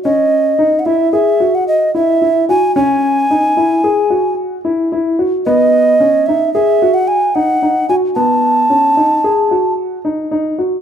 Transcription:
<<
  \new Staff \with { instrumentName = "Ocarina" } { \time 5/4 \key cis \minor \tempo 4 = 111 dis''4~ dis''16. fis''32 e''8 e''8. fis''16 dis''8 e''4 gis''8 | gis''2. r2 | dis''4. e''8 e''8. fis''16 gis''8 fis''4 gis''8 | a''2. r2 | }
  \new Staff \with { instrumentName = "Grand piano" } { \time 5/4 \key cis \minor cis'4 dis'8 e'8 gis'8 fis'4 e'8 e'8 fis'8 | cis'4 dis'8 e'8 gis'8 fis'4 e'8 e'8 fis'8 | b4 cis'8 dis'8 gis'8 fis'4 dis'8 dis'8 fis'8 | b4 cis'8 dis'8 gis'8 fis'4 dis'8 dis'8 fis'8 | }
>>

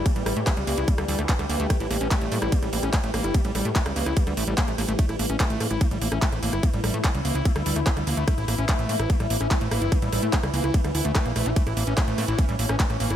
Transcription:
<<
  \new Staff \with { instrumentName = "Acid bass" } { \time 4/4 \tempo 4 = 146 a16 g16 g16 a16 a16 g16 bes16 e'16 a16 g16 g16 a16 bes16 g16 bes16 a16 | a16 e'16 bes16 cis'16 a16 a16 bes16 e'16 a16 g16 bes16 cis'16 a16 a16 bes16 e'16 | a16 g16 g16 a16 a16 g16 bes16 e'16 a16 g16 a16 g16 bes16 a16 bes16 a16 | a16 e'16 bes16 cis'16 a16 a16 bes16 e'16 a16 g16 bes16 cis'16 a16 a16 bes16 e'16 |
a16 g16 g16 a16 a16 g16 bes16 e'16 a16 g16 g16 a16 bes16 g16 bes16 a16 | a16 e'16 bes16 cis'16 a16 a16 bes16 e'16 a16 g16 bes16 cis'16 a16 a16 bes16 e'16 | a16 g16 g16 a16 a16 g16 bes16 e'16 a16 g16 e'16 a16 a16 bes16 a16 e'16 | a16 e'16 bes16 cis'16 a16 a16 bes16 e'16 a16 g16 bes16 cis'16 a16 a16 bes16 e'16 | }
  \new Staff \with { instrumentName = "Synth texture" } { \clef bass \time 4/4 <e g>1~ | <e g>1~ | <e g>1 | <e e'>1~ |
<e e'>1~ | <e e'>1~ | <e e'>1 | cis'1 | }
  \new Staff \with { instrumentName = "Analog synth bass" } { \clef bass \time 4/4 r16 a,,16 a,,16 a,16 r16 cis,16 cis,16 cis,16 r16 d,16 d,16 d,16 r16 d,16 d,16 d,16 | r16 a,,16 a,,16 a,,16 r16 a,,16 a,16 a,,16 r16 a,,16 a,,16 a,,16 r16 a,,16 a,,16 g,,16 | r16 a,,16 a,,16 a,16 r16 cis,16 cis,16 cis,16 r16 d,16 a,,16 a,,16 r16 a,,16 a,,16 a,,16 | r16 a,,16 a,,16 a,,16 r16 a,,16 a,16 a,,16 r16 a,,16 a,,16 a,,16 r16 a,,16 a,,16 g,,16 |
r16 a,,16 a,,16 a,16 r16 cis,16 cis,16 cis,16 r16 d,16 d,16 d,16 r16 d,16 d,16 d,16 | r16 a,,16 a,,16 a,,16 r16 a,,16 a,16 a,,16 r16 a,,16 a,,16 a,,16 r16 a,,16 a,,16 g,,16 | r16 a,,16 a,,16 a,16 r16 cis,16 cis,16 cis,16 r16 d,16 d,16 d,16 r16 bes,,16 bes,,16 bes,,16 | r16 a,,16 a,,16 a,,16 r16 a,,16 a,16 a,,16 r16 a,,16 a,,16 a,,16 r16 a,,16 a,,16 g,,16 | }
  \new DrumStaff \with { instrumentName = "Drums" } \drummode { \time 4/4 <hh bd cymr>16 hh16 <hho ss>16 hh16 <hc hh bd cymr ss>16 hh16 hho16 hh16 <hh bd cymr>16 <hh ss>16 hho16 <hh ss>16 <hc hh bd cymr>16 <hh ss>16 hho16 hh16 | <hh bd cymr ss>16 hh16 <hho ss>16 hh16 <hc hh bd cymr ss>16 hh16 hho16 <hh ss>16 <hh bd cymr>16 <hh ss>16 hho16 <hh ss>16 <hc hh bd cymr>16 hh16 <hho ss>16 hh16 | <hh bd cymr ss>16 hh16 <hho ss>16 hh16 <hc hh bd cymr>16 <hh ss>16 hho16 <hh ss>16 <hh bd cymr>16 <hh ss>16 hho16 hh16 <hc hh bd cymr ss>16 hh16 <hho ss>16 hh16 | <hh bd cymr>16 <hh ss>16 hho16 hh16 <hc hh bd cymr ss>16 hh16 <hho ss>16 hh16 <hh bd cymr ss>16 hh16 hho16 <hh ss>16 <hc hh bd cymr>16 <hh ss>16 hho16 <hh ss>16 |
<hh bd cymr>16 hh16 <hho ss>16 hh16 <hc hh bd cymr ss>16 hh16 hho16 hh16 <hh bd cymr>16 <hh ss>16 hho16 <hh ss>16 <hc hh bd cymr>16 <hh ss>16 hho16 hh16 | <hh bd cymr ss>16 hh16 <hho ss>16 hh16 <hc hh bd cymr ss>16 hh16 hho16 <hh ss>16 <hh bd cymr>16 <hh ss>16 hho16 ss16 <hc hh bd cymr>16 hh16 <hho ss>16 hh16 | <hh bd cymr ss>16 hh16 <hho ss>16 hh16 <hc hh bd cymr>16 <hh ss>16 hho16 ss16 <hh bd cymr>16 <hh ss>16 hho16 hh16 <hc hh bd cymr ss>16 hh16 <hho ss>16 hh16 | <hh bd cymr>16 <hh ss>16 hho16 hh16 <hc hh bd cymr ss>16 hh16 <hho ss>16 hh16 <hh bd cymr ss>16 hh16 hho16 <hh ss>16 <hc hh bd cymr>16 <hh ss>16 hho16 <hh ss>16 | }
>>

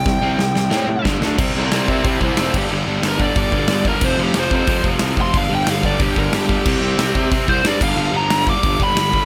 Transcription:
<<
  \new Staff \with { instrumentName = "Lead electric guitar" } { \time 4/4 \key c \major \tempo 4 = 182 g''2. r4 | r8 <bes' d''>8 <bes' d''>8 <bes' d''>8 <e' c''>8 <e' c''>8 <e' c''>8 g'8 | r4 bes'8 d''2 bes'8 | c''8 g'8 c''8 c''4 r4 c'''8 |
f''8 g''8 f''8 d''8 g'8 bes'8 g'4~ | g'2 r8 c''8 d''8 f''8~ | f''8 bes''4 d'''4 b''4. | }
  \new Staff \with { instrumentName = "Distorted electric guitar" } { \clef bass \time 4/4 \key c \major <c g>8 <c g c'>8 <c g>8 <c g>8 <c g c'>8 <c g>8 <g, d g>8 <d a d'>8 | <c g c'>8 <c g c'>8 <c g c'>8 <c g c'>8 <c g c'>8 <c g c'>8 <c g c'>8 <g, d g>8 | <g, d g>8 <g, d g>8 <g, d g>8 <g, d g>8 <g, d g>8 <g, d g>8 <g, d g>8 <g, d g>8 | <f, c f>8 <f, c f>8 <f, c f>8 <f, c f>8 <f, c f>8 <f, c f>8 <f, c f>8 <f, c f>8 |
<g, d g>8 <g, d g>8 <g, d g>8 <g, d g>8 <g, d g>8 <g, d g>8 <g, d g>8 <g, d g>8 | <c g c'>8 <c g c'>8 <c g c'>8 <c g c'>8 <c g c'>8 <c g c'>8 <c g c'>8 <g, d g>8 | <g, d g>8 <g, d g>8 <g, d g>8 <g, d g>8 <g, d g>8 <g, d g>8 <g, d g>8 <g, d g>8 | }
  \new Staff \with { instrumentName = "Picked electric bass" } { \clef bass \time 4/4 \key c \major c,8 c,8 c,8 c,8 a,8 a,8 g,,8 d,8 | c,8 c,8 c,8 c8 c8 c,8 f,,8 g,,8 | g,,8 g,,8 g,,4 g,,8 g,,8 g,,4 | f,,8 f,,8 f,,8 f,8 f,8 f,,8 c,8 f,,8 |
g,,8 g,,8 g,,4 g,,8 g,,8 g,,4 | c,8 c,8 c,8 c8 c8 c,8 g,8 g,,8 | g,,8 g,,8 g,,4 g,,8 g,,8 g,,4 | }
  \new DrumStaff \with { instrumentName = "Drums" } \drummode { \time 4/4 <bd sn>4 sn8 sn8 sn4 <bd sn>8 sn8 | <cymc bd>4 <hho sn>8 bd8 <hho bd>8 bd8 <hho sn>8 <cymc bd>8 | r4 <hho sn>8 bd8 <hho bd>8 bd8 <hho sn>8 bd8 | <cymc bd>4 <hho sn>8 bd8 <hho bd>8 bd8 <hho sn>8 bd8 |
<hho bd>4 <hho sn>8 bd8 <hho bd>8 bd8 <hho sn>8 bd8 | <cymc bd>4 <hho sn>8 bd8 <hho bd>8 bd8 <hho sn>8 <cymc bd>8 | r4 <hho sn>8 bd8 <hho bd>8 bd8 <hho sn>8 bd8 | }
>>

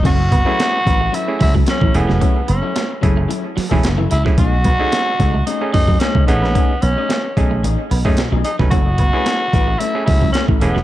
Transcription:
<<
  \new Staff \with { instrumentName = "Clav" } { \time 4/4 \key fis \dorian \tempo 4 = 111 r8. <a cis' e' gis'>8. r8. <a cis' e' gis'>8 r8. <a cis' e' gis'>8~ | <a cis' e' gis'>16 r4 r16 <a cis' e' gis'>8 r8. <a cis' e' gis'>16 r8 <e' gis'>16 <a cis' e' gis'>16 | r8. <a cis' dis' gis'>8. r8. <a cis' dis' gis'>8 r8. <a cis' dis' gis'>8~ | <a cis' dis' gis'>16 r4 r16 <a cis' dis' gis'>8 r8. <a cis' dis' gis'>16 r8 <dis' gis'>16 <a cis' dis' b'>16 |
r8. <a cis' e' gis'>8. r8. <a cis' e' gis'>8 r8. <a cis' e' gis'>8 | }
  \new Staff \with { instrumentName = "Tenor saxophone" } { \time 4/4 \key fis \dorian fis'2 e'8 e'8 cis'8 b8~ | b8 cis'4 r2 e'8 | fis'2 dis'8 dis'8 cis'8 b8~ | b8 cis'4 r2 dis'8 |
fis'2 e'8 e'8 cis'8 b8 | }
  \new Staff \with { instrumentName = "Clean electric guitar" } { \time 4/4 \key fis \dorian <fis cis' e' a'>16 r8 <fis cis' e' b'>16 r8 <fis cis' e' b'>16 r16 <fis cis' e' a'>16 r8 <fis cis' e' a'>16 <fis cis' e' a'>8 r8 | <fis cis' e' a'>16 r8 <fis cis' e' a'>16 r8 <fis cis' e' a'>16 r16 <fis cis' e' a'>16 r8 <fis cis' e' a'>16 r16 <fis cis' e' a'>16 r8 | <a cis' dis' gis'>16 r8 <a cis' dis' a'>16 r8 <a cis' dis' a'>16 r16 <a cis' dis' gis'>16 r8 <a cis' dis' gis'>16 <a cis' dis' gis'>8 r8 | <a cis' dis' gis'>16 r8 <a cis' dis' gis'>16 r8 <a cis' dis' gis'>16 r16 <a cis' dis' gis'>16 r8 <a cis' dis' gis'>16 r16 <a cis' dis' gis'>16 r8 |
<a cis' e' a'>16 r8 <a cis' e' b'>16 r8 <a cis' e' b'>16 r16 <a cis' e' a'>16 r8 <a cis' e' a'>16 <a cis' e' a'>8 r8 | }
  \new Staff \with { instrumentName = "Clean electric guitar" } { \time 4/4 \key fis \dorian cis'16 r16 b16 r16 a16 r8 a16 r8 fis16 fis16 r16 e16 r16 fis16 | cis'16 r16 b16 r16 a16 r8 a16 r8 fis16 fis16 r16 e16 r16 fis16 | cis'16 r16 b16 r16 a16 r8 a16 r8 fis16 fis16 r16 a16 r16 b16 | cis'16 r16 b16 r16 a16 r8 a16 r8 b16 a16 r16 fis16 r16 fis16 |
cis'16 r16 b16 r16 a16 r8 a16 r8 fis16 fis16 r16 e16 r16 fis16 | }
  \new Staff \with { instrumentName = "Slap bass" } { \clef bass \time 4/4 \key fis \dorian fis,,8 fis,,16 r8. a,,8 r8 cis,8 r16 a,,16 e,,16 eis,,16 | r8 fis,,16 r8. fis,,8 r8. e,,16 fis,,8 cis,16 r16 | b,,8 b,,16 r8. cis,8 r8 fis,8 r16 cis,16 a,,16 ais,,16 | r8 b,,16 r8. b,,8 a,,16 r16 b,,16 fis,16 b,16 b,,16 r16 eis,,16 |
fis,,8 fis,,16 r8. a,,8 r8 cis,8 r16 a,,16 e,,16 eis,,16 | }
  \new DrumStaff \with { instrumentName = "Drums" } \drummode { \time 4/4 <cymc hh bd>8 <hh bd>8 <hh sn>8 <hh bd sn>8 hh8 <hho bd sn>16 bd16 <hh sn>16 bd16 hh16 sn16 | <hh bd>8 hh8 <hh sn>8 <hh bd>8 hh8 <hho sn>16 bd16 <hh sn>8 hh16 <bd sn>16 | <hh bd>8 <hh bd>8 <hh sn>8 <hh bd sn>8 hh8 <hho bd sn>16 bd16 <hh sn>16 bd16 hh16 sn16 | <hh bd>8 hh8 <hh sn>8 <hh bd>8 hh8 hho16 bd16 <hh sn>8 hh16 <bd sn>16 |
<hh bd>8 <hh bd>8 <hh sn>8 <hh bd sn>8 hh8 <hho bd sn>16 bd16 <hh sn>16 bd16 hh16 sn16 | }
>>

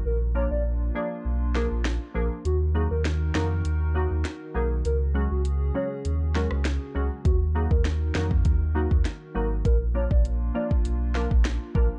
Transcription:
<<
  \new Staff \with { instrumentName = "Soft synth lead" } { \time 4/4 \key ees \minor \tempo 4 = 100 bes'16 r16 des''16 d''16 r8 d''16 r8. bes'16 r8. bes'16 r16 | ges'16 r16 aes'16 bes'16 r8 bes'16 r8. ges'16 r8. bes'16 r16 | bes'16 r16 aes'16 ges'16 r8 des''16 r8. bes'16 r8. aes'16 r16 | ges'16 r16 aes'16 bes'16 r8 bes'16 r8. ges'16 r8. bes'16 r16 |
bes'16 r16 des''16 d''16 r8 d''16 r8. bes'16 r8. bes'16 r16 | }
  \new Staff \with { instrumentName = "Analog synth pad" } { \time 4/4 \key ees \minor << { <bes f'>1 | <ees ees' bes'>1 | <des des' aes'>1 | <ees ees' bes'>1 |
<bes f'>1 | } \\ { d'1 | ges'1~ | ges'1~ | ges'1 |
d'1 | } >> }
  \new Staff \with { instrumentName = "Synth pluck" } { \time 4/4 \key ees \minor r8 <f bes d' f'>8 r8 <f bes d' aes'>8 r8 <f bes d' aes'>8 r8 <f bes d' aes'>8 | r8 <ges bes ees' ges'>8 r8 <ges bes ees' ges'>8 r8 <ges bes ees' ges'>8 r8 <ges bes ees' aes'>8 | r8 <ges aes des' ges'>8 r8 <ges aes des' ges'>8 r8 <ges aes des' ges'>8 r8 <ges aes des' ges'>8 | r8 <ges bes ees' ges'>8 r8 <ges bes ees' ges'>8 r8 <ges bes ees' ges'>8 r8 <ges bes ees' ges'>8 |
r8 <f bes d' f'>8 r8 <f bes d' f'>8 r8 <f bes d' f'>8 r8 <f bes d' f'>8 | }
  \new Staff \with { instrumentName = "Sub bass" } { \clef bass \time 4/4 \key ees \minor bes,,8. bes,,8. r8 ces,8. bes,,8 r16 bes,,16 r16 | ees,8. ees,8. f,8 ees,8. ees,16 r8 ces,8 | des,8. des,8. r8 ees,8. des,8 r16 des,16 r16 | ees,8. ees,8. f,8 ees,8. ees,16 r8 aes,,8 |
bes,,8. bes,,8. r8 ces,8. bes,,8 r16 bes,,16 r16 | }
  \new DrumStaff \with { instrumentName = "Drums" } \drummode { \time 4/4 r4 r4 r8 sn8 sn4 | hh4 <hh sn>8 sn8 hh4 <hh sn>4 | hh4 hh4 hh8 sn16 ss16 <hh sn>4 | <hh bd>8. bd16 <hh sn>8 sn16 bd16 <hh bd>8. bd16 <hh sn>4 |
<hh bd>8. bd16 hh8. bd16 hh8 sn16 bd16 <hh sn>8 bd8 | }
>>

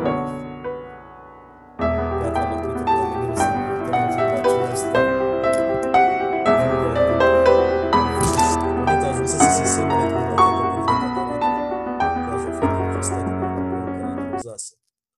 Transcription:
\new Staff \with { instrumentName = "Upright piano" } { \time 3/4 \key b \minor \tempo 4 = 116 << { cis''4 b'4. r8 | \key e \minor e''4 g''4 a''4 | g''4 fis''8 e''8 b'4 | c''4 e''4 fis''4 |
e''4 d''8 c''8 b'4 | \key fis \phrygian b''4 a''4 g''4 | fis''4 ais''4 cis'''4 | b''4 a''4 g''4 |
ais'2 r4 | } \\ { <b,, d b fis'>2. | <e,, e,>16 b16 g'16 e'16 b16 e'16 g'16 b16 g'16 fis'16 g'16 e'16 | <g,, g,>16 b16 g'16 e'16 b16 e'16 g'16 b16 g'16 fis'16 g'16 e'16 | c,16 c'16 g'16 e'16 c'16 e'16 g'16 c'16 g'16 fis'16 g'16 e'16 |
<e,, e,>16 c'16 g'16 e'16 c'16 e'16 g'16 c'16 g'16 fis'16 g'16 e'16 | <e,, e,>16 b16 g'16 e'16 b16 e'16 g'16 b16 g'16 fis'16 g'16 e'16 | <fis,, fis,>16 ais16 fis'16 e'16 ais16 e'16 fis'16 ais16 fis'16 e'16 fis'16 e'16 | b,,16 b16 fis'16 d'16 b16 d'16 fis'16 b16 e,16 b16 g'16 e'16 |
<fis,, fis,>16 fis'16 cis'16 fis'16 fis16 fis'16 cis'16 fis'16 cis'16 b16 cis'16 fis'16 | } >> }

